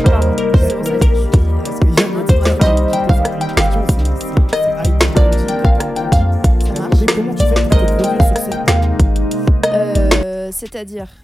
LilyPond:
<<
  \new Staff \with { instrumentName = "Synth pluck" } { \time 4/4 \key c \minor \tempo 4 = 94 c''16 r16 bes'16 c''16 r16 bes'16 bes'16 r4. r16 c''16 r16 | ees''16 r16 g''16 f''16 r16 g''16 f''16 r4 r16 ees''8. r16 | d''16 r16 g''16 f''16 r16 g''16 f''16 r4. r16 d''16 r16 | ees''16 r16 g''16 f''16 r16 g''16 f''16 r4 r16 ees''8. r16 | }
  \new Staff \with { instrumentName = "Grand piano" } { \time 4/4 \key c \minor <g bes ees' bes'>1 | <g c' ees' c''>1 | <f bes d' bes'>1 | <aes c' ees' bes'>1 | }
  \new Staff \with { instrumentName = "Ambient pad" } { \time 4/4 \key c \minor << { <ees g g'>1~ | <ees g g'>1 | <d f f'>1 | <c aes ees'>1 | } \\ { bes1 | c'1 | bes1~ | bes1 | } >> }
  \new Staff \with { instrumentName = "808-style bass" } { \clef bass \time 4/4 \key c \minor ees,8 r16 ees,16 r8 bes,,8 ees,8 r4 ees,8 | c,8 r16 c,16 r8 g,,8 c,8 r4 c,8 | bes,,8 r16 bes,,16 r8 f,8 bes,,8 r4 bes,,8 | aes,,8 r16 aes,,16 r8 ees,8 aes,,8 r4 aes,,8 | }
  \new DrumStaff \with { instrumentName = "Drums" } \drummode { \time 4/4 <hh bd>16 hh16 hh16 bd16 hh16 hh16 <hh bd>8 <hh bd>8 hh16 bd16 <hh ss sn>8 <hh bd>16 sn16 | <hh bd>16 hh16 hh16 bd16 <hh ss>16 hh16 <hh ss sn>8 <hh bd>16 hh16 hh16 bd16 <hh ss>8 hh16 <ss sn>16 | <hh bd>16 hh16 hh16 bd16 <hh ss>16 hh16 <hh bd>8 <hh bd>16 hh16 hh16 bd16 <hh ss sn>8 hh16 sn16 | <hh bd>16 hh16 hh16 bd16 <hh ss>16 hh16 <hh ss sn>8 <hh bd>16 hh16 hh16 bd16 <hh ss>8 hh16 <ss sn>16 | }
>>